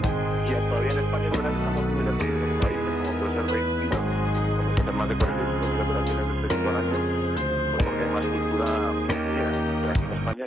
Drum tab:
HH |xxxxxx|xxxxxx|xxxxxx|xxxxxx|
SD |---r--|---rr-|---r--|---r--|
BD |o-----|o----o|o-----|o----o|